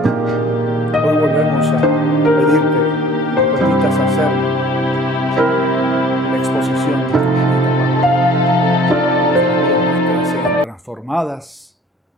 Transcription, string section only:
0.03 D#3 A#3 G4
3.61 C3 C4 E4
7.13 F3 D#4 A4

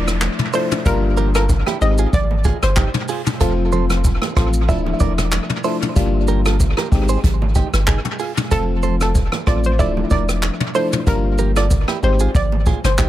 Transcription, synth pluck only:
0.55 C5
0.86 A#4
1.36 A#4
1.82 D#5
2.14 D5
2.63 C5
8.52 A4
9.02 A4
9.48 D5
9.66 C5
9.80 D5
10.12 D5
10.76 C5
11.08 A#4
11.57 D5
12.04 C5
12.36 D5
12.85 C5

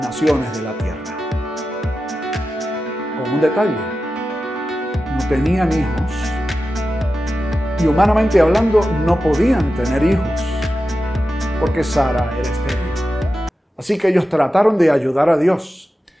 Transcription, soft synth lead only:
Already playing: F#5
0.28 E5
0.79 D5
1.83 F#5
2.35 E5
4.95 F#5
5.73 G5
5.99 F#5
6.76 E5
7.02 D5
8.56 A5
9.09 F#5
9.87 E5
11.16 D5
11.94 D5
12.71 D5
13.24 F#5

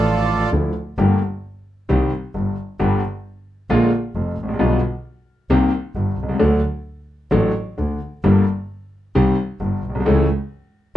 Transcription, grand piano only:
Already playing: A1 A2 D3 F3 A3 E5
0.52 D2 D3 F3 A3 E4
0.98 G1 G2 D3 A3 A#3 G4
1.89 C2 C3 D#3 G3 C4 G4
2.34 G1 G2
2.79 G1 G2 D3 G3 B3 G4
3.70 A#1 A#2 D3 G#3 A#3 F4
4.15 F1 F2
4.43 G#1
4.48 A1
4.54 A#1
4.59 B1 B2 D3 G3 B3 F4
5.50 C2 C3 D#3 A#3 C4 G4
5.95 G1 G2
6.23 B1
6.29 C2
6.34 C#2
6.39 D2 D3 F#3 A3 D4 A4
7.31 A1 A2 F#3 A3 D4 A4
7.78 D2 D3
8.24 G1 G2 G3 A#3 D4 A4
9.15 C2 C3 D#3 G3 C4 G4
9.60 G1 G2
9.90 A#1
9.95 B1
10.00 C2
10.05 C#2 C#3 E3 A3 C#4 A4

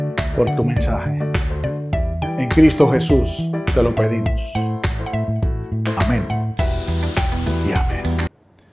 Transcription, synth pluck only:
Already playing: D5
0.18 E5
0.47 F#5
0.76 D5
1.64 D5
1.93 E5
2.22 G5
2.80 F#5
3.10 E5
3.97 E5
4.26 E5
4.55 F#5
5.06 F#5
5.13 E5
6.01 E5
6.30 F#5
6.59 E5
7.17 G5
7.76 F#5

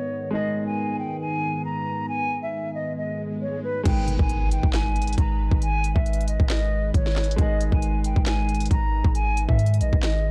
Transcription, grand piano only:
Already playing: D#3 G#3 B4
0.31 D#3 G#3
0.35 G#4
3.83 D#3 G#3
3.88 B4
7.36 D#3 G#3
7.41 G#4

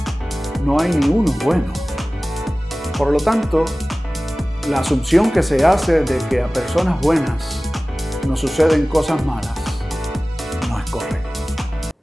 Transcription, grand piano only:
0.20 A3 D4 G4 B4 F#5
0.79 A3 D4 G4 B4 F#5
1.40 A3 D4 G4 B4 G5
1.88 A3 D4 G4 B4 A5
2.12 A3 D4 G4 B4 F#5
2.23 A3 D4 F#4 B4 A5
2.71 A3 D4 F#4 B4 E5
3.32 A3 D4 F#4 B4 E5
3.56 A3 D4 F#4 B4 E5
4.04 A3 D4 A4 B4 E5
4.63 A3 D4 A4 B4 E5
5.24 A3 D4 A4 B4 F#5
5.59 A3 D4 A4 B4 F#5
5.96 A3 D4 A4 B4 F#5
6.07 A2 C#4 G#4 A4 E5
6.55 A2 C#4 G#4 A4 E5
7.16 A2 C#4 G#4 A4 E5
7.40 A2 C#4 G#4 A4 E5
7.88 A3 D4 G4 B4 F#5
8.47 A3 D4 G4 B4 F#5
9.08 A3 D4 G4 B4 G5
9.56 A3 D4 G4 B4 A5
9.80 A3 D4 G4 B4 F#5
9.91 A3 D4 F#4 B4 A5
10.39 A3 D4 F#4 B4 E5
11.00 A3 D4 F#4 B4 E5
11.24 A3 D4 F#4 B4 E5
11.72 A3 D4 A4 B4 E5

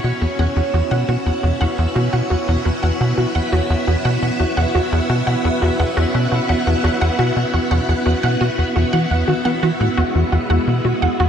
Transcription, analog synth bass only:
0.04 B2
0.22 E2
0.39 E2
0.56 E2
0.74 E2
0.91 B2
1.08 B2
1.26 E2
1.43 E2
1.61 E2
1.78 E2
1.96 B2
2.13 B2
2.31 E2
2.48 E2
2.66 E2
2.83 E2
3.01 B2
3.18 B2
3.35 E2
3.52 E2
3.70 E2
3.88 E2
4.05 B2
4.22 B2
4.40 E2
4.57 E2
4.75 E2
4.92 E2
5.09 B2
5.27 B2
5.45 E2
5.62 E2
5.79 E2
5.97 E2
6.14 B2
6.32 B2
6.49 E2
6.67 E2
6.84 E2
7.01 E2
7.19 B2
7.36 B2
7.54 E2
7.71 E2
7.89 E2
8.06 E2
8.24 B2
8.41 B2
8.58 E2
8.76 E2
8.93 E3
9.11 E2
9.28 D#3
9.45 B3
9.63 E3
9.80 A2
9.98 E2
10.15 E2
10.32 E2
10.50 E2
10.67 B2
10.85 B2
11.02 E2
11.20 E2

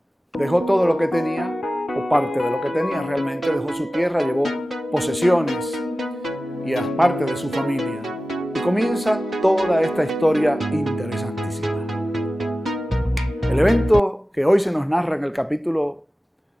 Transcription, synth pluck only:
0.35 B3 D#4 A#4
0.60 B3 D#4 A#4
0.86 B3 D#4 A#4
1.12 B3 D#4 C#5
1.37 B3 D#4 A#4
1.63 B3 D#4 A#4
1.89 B3 D#4 B4
2.14 C#4 E4 B4
2.66 C#4 E4 B4
2.91 C#4 E4 B4
3.17 C#4 E4 B4
3.42 C#4 E4 B4
3.68 C#4 E4 B4
3.94 C#4 E4 B4
4.19 C#4 E4 B4
4.45 B3 D#4 A#4
4.71 B3 D#4 B4
4.96 B3 D#4 A#4
5.22 B3 D#4 A#4
5.47 B3 D#4 A#4
5.73 B3 D#4 A#4
5.99 B3 D#4 B4
6.24 C#4 E4 B4
6.76 C#4 E4 C#5
7.01 C#4 E4 B4
7.27 C#4 E4 B4
7.53 C#4 E4 A#4
7.78 C#4 E4 B4
8.04 C#4 E4 F#4
8.30 C#4 E4 F#4
8.55 B3 F#4 G#4
8.81 B3 F#4 G#4
9.06 B3 F#4 G#4
9.32 B3 F#4 G#4
9.58 B3 F#4 G#4
9.83 B3 F#4 G#4
10.09 B3 F#4 B4
10.35 B3 F#4 G#4
10.60 G#2 B3 E4 G#4
10.86 G#2 B3 E4 G#4
11.12 G#2 B3 E4 G#4
11.37 G#2 B3 E4 G#4
11.63 G#2 B3 E4 G#4
11.89 G#2 B3 E4 G#4
12.14 G#2 B3 E4 G#4
12.40 G#2 B3 E4 G#4
12.66 B3 D#4 A#4
12.91 B3 D#4 A#4
13.17 B3 D#4 A#4
13.42 B3 D#4 A#4
13.68 B3 D#4 A#4
13.94 B3 D#4 C#5

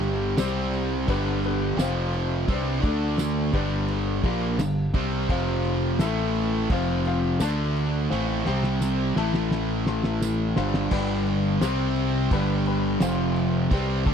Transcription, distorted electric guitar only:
Already playing: G2 D3 G3
0.37 C3 G3 C4
1.06 G2 D3 G3
1.76 F2 C3 F3
2.47 C3 G3 C4
2.81 D3 A3 D4
3.52 G2 D3 G3
4.23 A#2 F3 A#3
4.59 G2 D3
4.94 C3 G3 C4
5.29 F2 C3 F3
6.00 A2 E3 A3
6.70 F2 C3 F3
7.40 D3 A3 D4
8.11 A2 E3 A3
8.47 C3 G3 C4
9.16 A2 E3 A3
10.56 G2 D3 G3
10.91 G2 D3 G3
11.60 C3 G3 C4
12.32 G2 D3 G3
13.02 F2 C3 F3
13.69 C3 G3 C4
14.04 D3 A3 D4

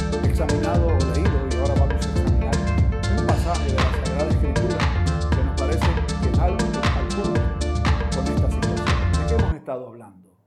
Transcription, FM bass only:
Already playing: D2
0.74 C2
0.88 F2
1.00 D2
1.25 D2
2.27 C2
2.52 D2
3.03 C2
3.29 D2
4.81 C2
4.95 F2
5.07 D2
5.32 D2
6.34 C2
7.35 D2
8.88 C2
9.02 F2
9.13 D2
9.39 D2

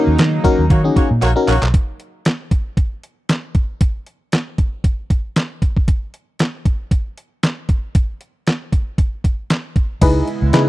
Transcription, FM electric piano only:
Already playing: C#4 D#4 F#4 A#4
0.44 C#4 D#4 F#4 A#4
0.84 C#4 D#4 F#4 G#4
1.36 C#4 D#4 F#4 A#4
10.01 D#4 E4 G#4 B4
10.53 D#4 E4 G#4 B4

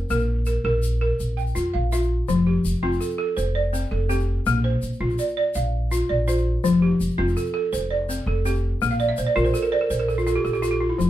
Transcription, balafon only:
Already playing: C4 C5
0.10 A#3 A#4
0.47 A#4
0.65 A#4
1.01 A#4
1.37 G5
1.55 F4
1.74 F5
1.92 F4 E5
2.28 F3
2.47 G4
2.83 C4 F4
3.01 A4
3.18 A4
3.37 C5
3.55 D5
3.73 C4
3.91 A4
4.09 C4 G4
4.47 A#3
4.64 C5
5.01 F4
5.19 D5
5.37 D5
5.55 F5
5.91 F4
6.09 D5
6.28 F4 C5
6.64 F3
6.82 G4
7.18 C4 F4
7.37 A4
7.54 A4
7.73 C5
7.91 D5
8.09 C4
8.27 A4
8.46 C4 G4
8.82 A#3
8.91 F5
9.00 D5
9.09 E5
9.18 C5
9.27 D5
9.36 F4 A#4
9.45 C5
9.54 A4
9.62 A#4
9.72 C5 D5
9.81 A#4
9.90 C5
9.99 A#4
10.08 A4
10.18 F4
10.27 F4 A4
10.35 G4
10.45 A4
10.53 G4
10.62 F4 A4
10.71 G4
10.81 F4
10.89 E4
10.98 F3

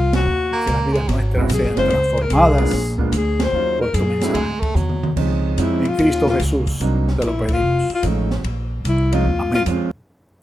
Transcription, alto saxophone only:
Already playing: F4
0.16 F#4
1.54 G#4
1.78 C5
2.21 A#4
2.33 G#4
3.17 G#4
3.43 C5
3.81 A#4
3.95 G#4
5.61 E4
5.88 F4
6.30 F4
7.25 E4
7.53 F4
7.95 F4
8.88 E4
9.14 F4
9.55 F4

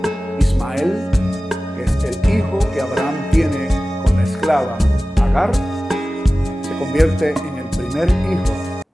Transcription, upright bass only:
0.41 F#1
1.13 F#2
1.87 C#2
2.24 F#1
3.33 F#1
4.07 F#2
4.80 C#2
5.17 F#1
6.26 F#1
7.00 F#2
7.73 C#2
8.09 F#1

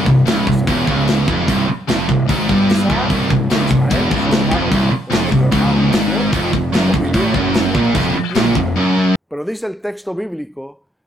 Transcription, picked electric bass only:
0.06 C1
0.26 C#1
0.47 C1
0.67 E1
0.88 C#1
1.28 F1
1.49 C1
1.69 muted picked electric bass stroke
1.89 F1
2.09 C1
2.30 G#1
2.50 G1
2.90 C1
3.10 C1
3.31 C1
3.51 C#1
3.71 C1
3.91 E1
4.11 C#1
4.52 F1
4.72 C1
4.93 muted picked electric bass stroke
5.13 F1
5.33 C1
5.52 C#1
5.94 G#1
6.33 F1
6.53 F1
6.75 F#1
6.94 F1
7.14 A1
7.34 F#1
7.75 A#1
7.95 F1
8.16 muted picked electric bass stroke
8.35 A#1
8.56 F1

